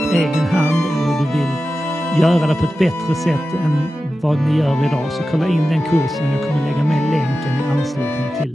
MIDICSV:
0, 0, Header, 1, 5, 480
1, 0, Start_track
1, 0, Key_signature, 0, "minor"
1, 0, Tempo, 750000
1, 813, Time_signature, 4, 2, 24, 8
1, 3218, Tempo, 733496
1, 5449, End_track
2, 0, Start_track
2, 0, Title_t, "Violin"
2, 0, Program_c, 0, 40
2, 0, Note_on_c, 0, 88, 83
2, 92, Note_off_c, 0, 88, 0
2, 96, Note_on_c, 0, 89, 71
2, 143, Note_off_c, 0, 89, 0
2, 213, Note_on_c, 0, 88, 75
2, 260, Note_off_c, 0, 88, 0
2, 328, Note_on_c, 0, 86, 80
2, 452, Note_on_c, 0, 84, 70
2, 461, Note_off_c, 0, 86, 0
2, 572, Note_on_c, 0, 83, 72
2, 581, Note_off_c, 0, 84, 0
2, 685, Note_off_c, 0, 83, 0
2, 689, Note_on_c, 0, 81, 61
2, 806, Note_off_c, 0, 81, 0
2, 810, Note_on_c, 0, 83, 81
2, 1755, Note_off_c, 0, 83, 0
2, 1776, Note_on_c, 0, 83, 70
2, 2487, Note_off_c, 0, 83, 0
2, 2975, Note_on_c, 0, 69, 73
2, 3213, Note_on_c, 0, 72, 74
2, 3222, Note_off_c, 0, 69, 0
2, 3456, Note_off_c, 0, 72, 0
2, 3460, Note_on_c, 0, 71, 73
2, 3698, Note_off_c, 0, 71, 0
2, 3703, Note_on_c, 0, 69, 84
2, 3943, Note_on_c, 0, 73, 74
2, 3953, Note_off_c, 0, 69, 0
2, 4181, Note_on_c, 0, 71, 78
2, 4191, Note_off_c, 0, 73, 0
2, 4417, Note_off_c, 0, 71, 0
2, 4421, Note_on_c, 0, 69, 78
2, 4658, Note_on_c, 0, 68, 80
2, 4668, Note_off_c, 0, 69, 0
2, 4895, Note_on_c, 0, 71, 78
2, 4905, Note_off_c, 0, 68, 0
2, 5008, Note_off_c, 0, 71, 0
2, 5012, Note_on_c, 0, 72, 73
2, 5061, Note_off_c, 0, 72, 0
2, 5137, Note_on_c, 0, 74, 77
2, 5373, Note_off_c, 0, 74, 0
2, 5379, Note_on_c, 0, 76, 78
2, 5449, Note_off_c, 0, 76, 0
2, 5449, End_track
3, 0, Start_track
3, 0, Title_t, "Violin"
3, 0, Program_c, 1, 40
3, 0, Note_on_c, 1, 71, 72
3, 90, Note_off_c, 1, 71, 0
3, 94, Note_on_c, 1, 69, 68
3, 330, Note_on_c, 1, 74, 68
3, 340, Note_off_c, 1, 69, 0
3, 806, Note_off_c, 1, 74, 0
3, 810, Note_on_c, 1, 76, 79
3, 1755, Note_off_c, 1, 76, 0
3, 1775, Note_on_c, 1, 71, 66
3, 2487, Note_off_c, 1, 71, 0
3, 2738, Note_on_c, 1, 62, 68
3, 2976, Note_on_c, 1, 64, 60
3, 2986, Note_off_c, 1, 62, 0
3, 3094, Note_off_c, 1, 64, 0
3, 3098, Note_on_c, 1, 65, 66
3, 3211, Note_off_c, 1, 65, 0
3, 3215, Note_on_c, 1, 67, 59
3, 3339, Note_on_c, 1, 69, 53
3, 3349, Note_off_c, 1, 67, 0
3, 3454, Note_off_c, 1, 69, 0
3, 3458, Note_on_c, 1, 67, 63
3, 3507, Note_off_c, 1, 67, 0
3, 3579, Note_on_c, 1, 65, 56
3, 3703, Note_on_c, 1, 63, 62
3, 3713, Note_off_c, 1, 65, 0
3, 4185, Note_on_c, 1, 66, 58
3, 4195, Note_off_c, 1, 63, 0
3, 4301, Note_on_c, 1, 64, 59
3, 4311, Note_off_c, 1, 66, 0
3, 4420, Note_off_c, 1, 64, 0
3, 4424, Note_on_c, 1, 63, 59
3, 4538, Note_off_c, 1, 63, 0
3, 4542, Note_on_c, 1, 62, 61
3, 5126, Note_off_c, 1, 62, 0
3, 5139, Note_on_c, 1, 64, 60
3, 5377, Note_on_c, 1, 65, 60
3, 5386, Note_off_c, 1, 64, 0
3, 5449, Note_off_c, 1, 65, 0
3, 5449, End_track
4, 0, Start_track
4, 0, Title_t, "Viola"
4, 0, Program_c, 2, 41
4, 0, Note_on_c, 2, 57, 83
4, 99, Note_on_c, 2, 60, 80
4, 109, Note_off_c, 2, 57, 0
4, 336, Note_on_c, 2, 59, 76
4, 346, Note_off_c, 2, 60, 0
4, 570, Note_off_c, 2, 59, 0
4, 574, Note_on_c, 2, 57, 73
4, 810, Note_off_c, 2, 57, 0
4, 814, Note_on_c, 2, 59, 64
4, 1052, Note_on_c, 2, 60, 59
4, 1062, Note_off_c, 2, 59, 0
4, 1169, Note_on_c, 2, 62, 64
4, 1178, Note_off_c, 2, 60, 0
4, 1290, Note_on_c, 2, 60, 59
4, 1300, Note_off_c, 2, 62, 0
4, 1405, Note_off_c, 2, 60, 0
4, 1409, Note_on_c, 2, 59, 60
4, 1529, Note_on_c, 2, 57, 53
4, 1538, Note_off_c, 2, 59, 0
4, 1652, Note_on_c, 2, 55, 57
4, 1662, Note_off_c, 2, 57, 0
4, 1771, Note_off_c, 2, 55, 0
4, 1775, Note_on_c, 2, 56, 57
4, 1824, Note_off_c, 2, 56, 0
4, 1895, Note_on_c, 2, 57, 61
4, 2015, Note_off_c, 2, 57, 0
4, 2020, Note_on_c, 2, 59, 60
4, 2136, Note_off_c, 2, 59, 0
4, 2139, Note_on_c, 2, 60, 59
4, 2188, Note_off_c, 2, 60, 0
4, 2259, Note_on_c, 2, 59, 56
4, 2378, Note_off_c, 2, 59, 0
4, 2382, Note_on_c, 2, 60, 53
4, 2499, Note_off_c, 2, 60, 0
4, 2503, Note_on_c, 2, 59, 58
4, 2620, Note_off_c, 2, 59, 0
4, 2624, Note_on_c, 2, 57, 52
4, 2671, Note_off_c, 2, 57, 0
4, 2740, Note_on_c, 2, 59, 62
4, 2977, Note_on_c, 2, 57, 57
4, 2986, Note_off_c, 2, 59, 0
4, 3211, Note_off_c, 2, 57, 0
4, 3215, Note_on_c, 2, 55, 62
4, 3692, Note_off_c, 2, 55, 0
4, 3702, Note_on_c, 2, 54, 62
4, 3944, Note_on_c, 2, 57, 58
4, 3954, Note_off_c, 2, 54, 0
4, 4057, Note_off_c, 2, 57, 0
4, 4061, Note_on_c, 2, 56, 62
4, 4180, Note_off_c, 2, 56, 0
4, 4186, Note_on_c, 2, 57, 71
4, 4661, Note_on_c, 2, 59, 69
4, 4671, Note_off_c, 2, 57, 0
4, 5139, Note_off_c, 2, 59, 0
4, 5142, Note_on_c, 2, 59, 67
4, 5449, Note_off_c, 2, 59, 0
4, 5449, End_track
5, 0, Start_track
5, 0, Title_t, "Cello"
5, 0, Program_c, 3, 42
5, 0, Note_on_c, 3, 50, 81
5, 326, Note_off_c, 3, 50, 0
5, 330, Note_on_c, 3, 50, 69
5, 814, Note_on_c, 3, 52, 66
5, 823, Note_off_c, 3, 50, 0
5, 1772, Note_off_c, 3, 52, 0
5, 1776, Note_on_c, 3, 52, 69
5, 2487, Note_off_c, 3, 52, 0
5, 2740, Note_on_c, 3, 45, 61
5, 2976, Note_on_c, 3, 47, 60
5, 2985, Note_off_c, 3, 45, 0
5, 3214, Note_on_c, 3, 48, 64
5, 3224, Note_off_c, 3, 47, 0
5, 3461, Note_on_c, 3, 50, 66
5, 3471, Note_off_c, 3, 48, 0
5, 3699, Note_off_c, 3, 50, 0
5, 3703, Note_on_c, 3, 51, 72
5, 3937, Note_off_c, 3, 51, 0
5, 3941, Note_on_c, 3, 49, 67
5, 4183, Note_on_c, 3, 51, 65
5, 4193, Note_off_c, 3, 49, 0
5, 4417, Note_off_c, 3, 51, 0
5, 4421, Note_on_c, 3, 54, 63
5, 4655, Note_off_c, 3, 54, 0
5, 4662, Note_on_c, 3, 52, 64
5, 4895, Note_off_c, 3, 52, 0
5, 4899, Note_on_c, 3, 50, 62
5, 5139, Note_on_c, 3, 47, 65
5, 5149, Note_off_c, 3, 50, 0
5, 5377, Note_off_c, 3, 47, 0
5, 5381, Note_on_c, 3, 50, 66
5, 5449, Note_off_c, 3, 50, 0
5, 5449, End_track
0, 0, End_of_file